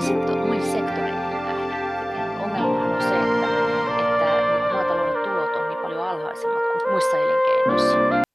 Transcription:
Already playing: A#3 D4 F4 A#4 F5 D6
0.00 F3 C4 G4 A5
0.04 F1 D4 G4
0.08 G#4
0.15 A4
0.45 D4
0.88 F1 G4
1.31 D4
1.72 G4
2.15 A1 A3
2.56 C3 A#3 D5 C6
2.60 A#1 D4 A#4 A5
2.64 C5
3.00 G4
3.22 A4
3.43 A1 C5
3.86 A#1 A4 D5
4.27 C5
4.70 F1 D4 C5
5.16 A#4
6.43 A#4
6.85 C5
7.66 C3 A#3 D5
7.70 C2 C3 D4 F4
7.74 C5
7.91 A#3
8.12 D4 F5

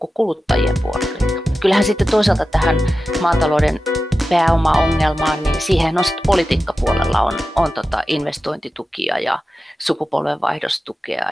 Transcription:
0.49 A1 C4 F#4 B4, kick, closed hi-hat
0.67 closed hi-hat
0.76 kick, closed hi-hat
0.93 C4 F#4 B4, muted fingered electric bass stroke, closed hi-hat
1.02 muted fingered electric bass stroke, snare, clap, closed hi-hat
1.20 A1 C4 F#4 B4, closed hi-hat
1.29 closed hi-hat
1.46 C2, kick, closed hi-hat
1.55 closed hi-hat
1.73 C4 F#4 B4, closed hi-hat
1.82 muted fingered electric bass stroke, closed hi-hat
2.00 A1, kick, closed hi-hat
2.08 snare, clap, closed hi-hat
2.26 A2, kick, closed hi-hat
2.35 closed hi-hat
2.53 G#1, closed hi-hat
2.61 A1 C4 F#4 B4, closed hi-hat
2.79 closed hi-hat
2.88 kick, closed hi-hat
3.06 C4 F#4 B4, muted fingered electric bass stroke, closed hi-hat
3.14 muted fingered electric bass stroke, snare, clap, closed hi-hat
3.32 A1 C4 F#4 B4, closed hi-hat
3.41 closed hi-hat
3.59 F#1, kick, closed hi-hat
3.68 closed hi-hat
3.85 C4 F#4 B4, closed hi-hat
3.95 muted fingered electric bass stroke, closed hi-hat
4.12 A1, kick, closed hi-hat
4.21 snare, clap, closed hi-hat
4.39 closed hi-hat
4.48 A1, kick, closed hi-hat
4.65 D#1, closed hi-hat
4.74 E1 E4 G4 D5, kick, closed hi-hat
4.92 closed hi-hat
5.00 kick, closed hi-hat
5.18 E4 G4 D5, muted fingered electric bass stroke, closed hi-hat
5.27 muted fingered electric bass stroke, snare, clap, closed hi-hat
5.44 E1 E4 G4 D5, closed hi-hat
5.54 closed hi-hat
5.71 G1, kick, closed hi-hat
5.80 closed hi-hat
5.98 E4 G4 D5, closed hi-hat
6.07 muted fingered electric bass stroke, closed hi-hat
6.25 E1, kick, closed hi-hat
6.33 snare, clap, closed hi-hat
6.51 E2, kick, closed hi-hat
6.60 closed hi-hat
6.77 D#1, closed hi-hat
6.86 E1 E4 G4 D5, closed hi-hat
7.04 closed hi-hat
7.13 kick, closed hi-hat
7.30 E4 G4 D5, muted fingered electric bass stroke, closed hi-hat
7.39 muted fingered electric bass stroke, snare, clap, closed hi-hat
7.56 G1 E4 G4 D5, closed hi-hat
7.66 closed hi-hat
7.83 E1, kick, closed hi-hat
7.92 closed hi-hat
8.09 E4 G4 D5, closed hi-hat
8.20 muted fingered electric bass stroke, closed hi-hat
8.37 G1, kick, snare, closed hi-hat
8.45 snare, clap, closed hi-hat
8.64 closed hi-hat
8.72 G1, kick, closed hi-hat
8.90 D#1, closed hi-hat

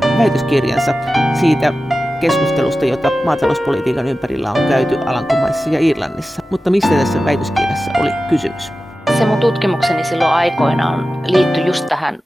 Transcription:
0.02 C3 D#3 A#3 D5
0.77 F5
1.07 F#5
1.14 C3 D#3 A#3 G5
1.91 F5
2.29 D#3 F#3 C#4 C#5
3.04 C5
3.44 A#4
4.55 D3 F3 C4 D5
5.30 E5
6.83 G2 F3 A#3 A5
7.56 G5
7.95 F5
9.07 C3 D#3 A#3 D5
9.83 F5
10.20 G5
10.58 C3 D#3 A#3
11.34 D3 F3 C4 D5

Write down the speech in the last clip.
väitöskirjansa siitä keskustelusta, jota maatalouspolitiikan ympärillä on käyty Alankomaissa ja Irlannissa. Mutta mistä tässä väitöskirjassa oli kysymys? Se mun tutkimukseni silloin aikoinaan liittyi just tähän